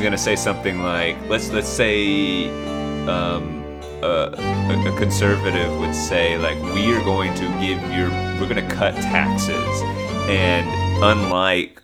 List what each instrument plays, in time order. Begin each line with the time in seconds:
Already playing: double bass section A#1, harpsichord A#2, cello section A#2, viola section F3, violin section D4 A#4
0.08 violin G5
0.22 violin A5
0.35 harpsichord A#3 F4 D5, violin G5
0.65 violin F5
0.92 double bass section C2, harpsichord C3, cello section C3, viola section A3, violin section D#4 A4, violin D#5
1.08 violin D5
1.22 violin D#5
1.36 violin F5
1.50 harpsichord A3 A4 C5, violin D#5
1.65 violin D5
1.78 violin C5
1.93 violin D#5
2.07 double bass section D2, cello section D3, harpsichord D3, violin section G4, violin D5
2.66 harpsichord A3 G4 A4
3.24 violin section F#4
3.81 harpsichord A3 F#4 A4
4.35 cello section G2, harpsichord A#3 D4 G4, violin G4, violin section G5
4.39 double bass section G1, harpsichord G2, viola section A#3
4.53 violin A4, violin section A5
4.67 viola section A#3, violin A#4, violin section A#5
4.81 violin C5, violin section C6
4.96 double bass section G1, cello section G2, harpsichord G2, viola section A#3
5.10 violin A#4, violin section A#5
5.24 viola section A#3, violin A4, violin section A5
5.39 violin A#4, violin section A#5
5.49 cello section D#2, double bass section D#2, harpsichord C4 D#4 G4, violin C5, violin section C6
5.54 harpsichord D#2, viola section C4
5.81 viola section C4, violin A4, violin section A5
6.10 cello section D#2, double bass section D#2, harpsichord D#2, viola section C4, violin A#4, violin section A#5
6.39 viola section C4, violin C5, violin section C6
6.63 harpsichord C4 D4 A4
6.67 double bass section F#1, cello section F#2, harpsichord F#2, viola section C4, violin D5, violin section D6
6.95 viola section C4, violin A#4, violin section A#5
7.24 double bass section F#1, harpsichord F#2, cello section F#2, viola section C4, violin A4, violin section A5
7.53 viola section C4, violin G4, violin section G5
7.81 double bass section F#1, harpsichord F#2, cello section F#2, viola section C4, violin F#4, violin section F#5
8.10 viola section C4
8.39 double bass section F#1, harpsichord F#2, cello section F#2, viola section C4
8.67 viola section C4
8.91 harpsichord A#3 D4 G4
8.95 double bass section G1, harpsichord G2, cello section G2, viola section A#3, violin G4, violin section G5
9.10 violin A4, violin section A5
9.24 viola section A#3, violin A#4, violin section A#5
9.38 violin D5, violin section D6
9.52 double bass section G1, harpsichord G2, cello section G2, viola section A#3
9.66 violin C5, violin section C6
9.81 viola section A#3, violin A#4, violin section A#5
9.96 violin C5, violin section C6
10.05 harpsichord A3 D4 A4
10.09 double bass section F#1, cello section F#2, harpsichord F#2, viola section A3, violin D5, violin section D6
10.38 viola section A3, violin A4, violin section A5
10.65 double bass section F#1, cello section F#2, harpsichord F#2, viola section A3, violin A#4, violin section A#5
10.94 viola section A3, violin C5, violin section C6
11.18 harpsichord A#3 D4 G4
11.23 double bass section G1, harpsichord G2, cello section G2, viola section A#3, violin D5, violin section D6